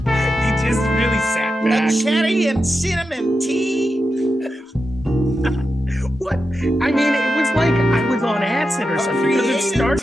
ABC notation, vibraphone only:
X:1
M:4/4
L:1/8
Q:"Swing 16ths" 1/4=96
K:Fdor
V:1 name="Vibraphone"
z2 [B,D=E=A] z2 [=A,DEA]3 | z2 [C=EG=A]3 [CEGA] z2 | [DEFB] z4 [CE_G=A] z2 | [CDFG] z4 [CDFG] z [B,_D=EG] |]